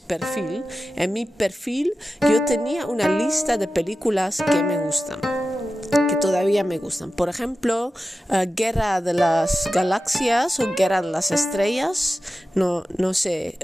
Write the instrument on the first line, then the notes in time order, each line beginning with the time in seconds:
koto
0.22 C4
1.20 B3
1.37 A#3
1.53 A3
2.22 D4
3.03 D#4
4.39 D#4
4.47 D4
5.23 C4
5.65 A3
5.92 D4
9.18 D5
9.65 G5
10.15 A5
10.60 C5
10.80 D5
11.32 D4